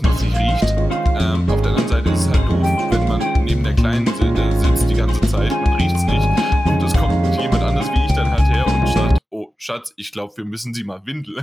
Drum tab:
CC |x---------------|----------------|----------------|----------------|
RD |-x-xxx-xxx-xxx-x|xx-xxx-xxx-xxx-x|xx-xxx-xxx-xxx-x|xx-xxx-xxx-x----|
HH |--p-p-p-p-p-p-p-|p-p-p-p-p-p-p-p-|p-p-p-p-p-p-p-p-|p-p-p-p-p-p-p-p-|
SD |-oooo-------o---|---ooo-----oo---|-oooo-------o---|-ooooo------o-o-|
T2 |----------------|----------------|----------------|-------------o--|
BD |o------o-----o--|o------o--o--o--|o------o-----o--|o------o--o----o|